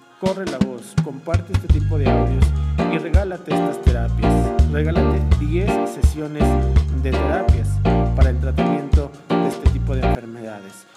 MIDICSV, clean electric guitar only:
0, 0, Header, 1, 2, 480
1, 0, Start_track
1, 0, Tempo, 724288
1, 1121, Time_signature, 4, 2, 24, 8
1, 6727, End_track
2, 0, Start_track
2, 0, Title_t, "Clean electric guitar"
2, 0, Program_c, 0, 27
2, 1364, Note_on_c, 0, 53, 73
2, 1367, Note_on_c, 0, 58, 82
2, 1371, Note_on_c, 0, 62, 85
2, 1372, Note_on_c, 0, 67, 94
2, 1457, Note_off_c, 0, 53, 0
2, 1459, Note_off_c, 0, 58, 0
2, 1461, Note_off_c, 0, 62, 0
2, 1461, Note_off_c, 0, 67, 0
2, 1845, Note_on_c, 0, 53, 77
2, 1849, Note_on_c, 0, 58, 89
2, 1850, Note_on_c, 0, 62, 85
2, 1852, Note_on_c, 0, 67, 89
2, 1938, Note_off_c, 0, 53, 0
2, 1940, Note_off_c, 0, 58, 0
2, 1940, Note_off_c, 0, 62, 0
2, 1941, Note_off_c, 0, 67, 0
2, 2323, Note_on_c, 0, 53, 76
2, 2326, Note_on_c, 0, 58, 82
2, 2328, Note_on_c, 0, 62, 84
2, 2330, Note_on_c, 0, 67, 83
2, 2417, Note_off_c, 0, 53, 0
2, 2418, Note_off_c, 0, 58, 0
2, 2419, Note_off_c, 0, 62, 0
2, 2420, Note_off_c, 0, 67, 0
2, 2801, Note_on_c, 0, 53, 81
2, 2804, Note_on_c, 0, 58, 85
2, 2807, Note_on_c, 0, 62, 85
2, 2808, Note_on_c, 0, 67, 86
2, 2896, Note_off_c, 0, 53, 0
2, 2897, Note_off_c, 0, 58, 0
2, 2899, Note_off_c, 0, 62, 0
2, 2899, Note_off_c, 0, 67, 0
2, 3285, Note_on_c, 0, 55, 79
2, 3288, Note_on_c, 0, 58, 83
2, 3290, Note_on_c, 0, 62, 82
2, 3293, Note_on_c, 0, 67, 81
2, 3378, Note_off_c, 0, 55, 0
2, 3379, Note_off_c, 0, 58, 0
2, 3381, Note_off_c, 0, 62, 0
2, 3382, Note_off_c, 0, 67, 0
2, 3762, Note_on_c, 0, 55, 84
2, 3765, Note_on_c, 0, 58, 81
2, 3768, Note_on_c, 0, 62, 88
2, 3770, Note_on_c, 0, 67, 86
2, 3857, Note_off_c, 0, 55, 0
2, 3858, Note_off_c, 0, 58, 0
2, 3860, Note_off_c, 0, 62, 0
2, 3860, Note_off_c, 0, 67, 0
2, 4241, Note_on_c, 0, 55, 75
2, 4245, Note_on_c, 0, 58, 74
2, 4248, Note_on_c, 0, 62, 78
2, 4250, Note_on_c, 0, 67, 82
2, 4336, Note_off_c, 0, 55, 0
2, 4338, Note_off_c, 0, 58, 0
2, 4339, Note_off_c, 0, 62, 0
2, 4340, Note_off_c, 0, 67, 0
2, 4722, Note_on_c, 0, 55, 85
2, 4725, Note_on_c, 0, 58, 81
2, 4728, Note_on_c, 0, 62, 83
2, 4729, Note_on_c, 0, 67, 83
2, 4817, Note_off_c, 0, 55, 0
2, 4818, Note_off_c, 0, 58, 0
2, 4819, Note_off_c, 0, 62, 0
2, 4820, Note_off_c, 0, 67, 0
2, 5205, Note_on_c, 0, 53, 78
2, 5206, Note_on_c, 0, 58, 84
2, 5211, Note_on_c, 0, 62, 86
2, 5212, Note_on_c, 0, 67, 87
2, 5298, Note_off_c, 0, 53, 0
2, 5299, Note_off_c, 0, 58, 0
2, 5301, Note_off_c, 0, 62, 0
2, 5302, Note_off_c, 0, 67, 0
2, 5686, Note_on_c, 0, 53, 76
2, 5690, Note_on_c, 0, 58, 76
2, 5692, Note_on_c, 0, 62, 76
2, 5693, Note_on_c, 0, 67, 80
2, 5779, Note_off_c, 0, 53, 0
2, 5780, Note_off_c, 0, 58, 0
2, 5782, Note_off_c, 0, 62, 0
2, 5782, Note_off_c, 0, 67, 0
2, 6165, Note_on_c, 0, 53, 70
2, 6167, Note_on_c, 0, 58, 70
2, 6170, Note_on_c, 0, 62, 78
2, 6172, Note_on_c, 0, 67, 80
2, 6258, Note_off_c, 0, 53, 0
2, 6259, Note_off_c, 0, 58, 0
2, 6261, Note_off_c, 0, 62, 0
2, 6262, Note_off_c, 0, 67, 0
2, 6647, Note_on_c, 0, 53, 77
2, 6648, Note_on_c, 0, 58, 78
2, 6650, Note_on_c, 0, 62, 81
2, 6653, Note_on_c, 0, 67, 80
2, 6727, Note_off_c, 0, 53, 0
2, 6727, Note_off_c, 0, 58, 0
2, 6727, Note_off_c, 0, 62, 0
2, 6727, Note_off_c, 0, 67, 0
2, 6727, End_track
0, 0, End_of_file